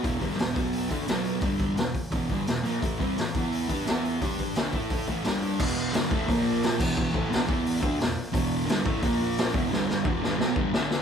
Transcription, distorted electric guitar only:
0.02 E2 B2 E3
0.19 G2 D3 G3
0.37 E2 B2
0.53 B2 F#3 B3
0.90 D3 A3 D4
1.07 B2 F#3 B3
1.40 G2 D3 G3
1.76 E2 B2
2.11 E2 B2 E3
2.29 G2 D3 G3
2.47 E2 B2
2.63 A#2 F3 A#3
2.81 A2 E3 A3
2.99 C3 G3 C4
3.18 A2 E3
3.36 E3 B3 E4
3.69 G3 D4 G4
3.86 E3 B3 E4
4.22 G3 D4 G4
4.56 D3 A3 D4
4.74 A3 E4 A4
5.08 A2 E3 A3
5.24 G3 D4 G4
5.59 E2 B2 E3
5.93 G2 D3 G3
6.12 A2 E3 A3
6.27 A#2 F3 A#3
6.79 E2 B2 E3
7.13 A2 E3 A3
7.30 E2 B2 E3
7.47 E3 B3 E4
7.81 D3 A3 D4
7.98 E2 B2
8.32 E2 B2 E3
8.66 G2 D3 G3
8.84 A2 E3 A3
9.01 A#2 F3 A#3
9.54 E2 B2 E3
9.70 G2 D3 G3
10.04 E2 B2 E3
10.22 G2 D3 G3
10.38 B2 F#3 B3
10.55 G2 D3 G3
10.72 D3 A3 D4

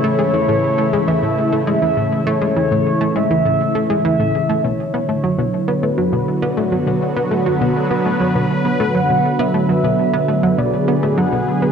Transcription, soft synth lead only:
Already playing: C#5
1.08 E5
1.67 E5
2.27 C#5
3.16 E5
4.05 E5
4.64 C#5
5.83 B4
6.42 D5
8.80 F#5
9.40 E5
10.58 D5
11.18 F#5

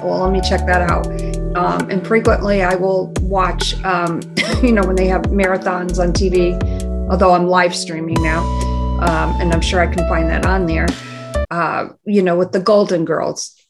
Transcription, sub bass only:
0.24 A1
0.43 D2
0.89 E1
1.61 D1
2.25 D1
3.16 E1
4.52 A1
5.24 G1
5.89 G1
6.34 F#1
6.61 F#2
6.80 B1
7.06 C#2
8.16 B1
9.53 D2
9.98 B1
10.70 C#2
11.35 C#2

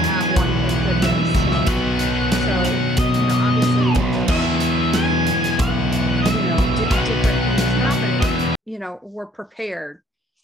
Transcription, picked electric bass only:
0.36 B1
1.35 C#2
1.68 B1
2.98 B2
3.96 B1
4.29 E2
5.59 B1
6.58 B1
6.91 B1
8.23 E2

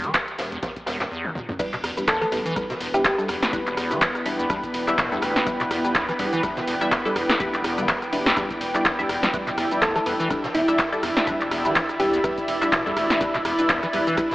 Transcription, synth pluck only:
2.08 A4
2.21 A4
2.94 G4
3.05 G4
9.82 A4
9.96 A4
10.55 E4
12.00 G4

